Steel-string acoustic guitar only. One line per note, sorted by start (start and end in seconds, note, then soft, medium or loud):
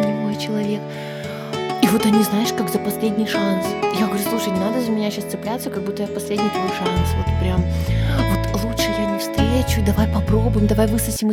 0.00 2.18 D3 medium
0.00 0.62 A3 soft
0.00 0.32 D4 soft
0.00 1.53 F#4 medium
0.32 0.93 D4 soft
0.63 1.22 A3 soft
0.94 2.18 D4 soft
1.24 1.90 A3 medium
1.54 1.91 F#4 medium
1.85 2.13 E2 medium
2.15 4.54 E2 medium
2.15 3.94 E4 medium
2.44 3.04 G#3 soft
2.74 3.34 D4 soft
3.05 3.64 G#3 soft
3.35 4.24 D4 soft
3.65 4.84 G#3 medium
3.95 4.56 E4 medium
4.25 5.14 D4 soft
4.55 6.96 E2 medium
4.55 6.36 E4 medium
4.86 5.44 G#3 soft
5.15 5.74 D4 soft
5.45 6.05 G#3 soft
5.75 6.65 D4 soft
6.06 7.03 G#3 medium
6.36 6.97 E4 medium
6.66 7.03 D4 soft
6.96 9.36 E3 medium
6.96 8.77 E4 medium
7.27 7.86 A3 soft
7.57 8.17 C#4 soft
7.87 8.47 A3 soft
8.17 9.08 C#4 soft
8.48 9.66 A3 medium
8.78 9.37 E4 medium
9.08 9.97 C#4 soft
9.38 11.16 E3 medium
9.38 11.16 E4 medium
9.67 10.26 A3 soft
9.97 10.57 C#4 medium
10.27 10.86 A3 medium
10.57 11.16 C#4 soft
10.88 11.16 A3 medium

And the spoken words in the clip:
не мой человек? И вот они, знаешь, как за последний шанс. Я говорю, слушай, не надо за меня сейчас цепляться, как будто я последний твой шанс. Вот прям, вот лучше я не встречу, давай попробуем, давай высосим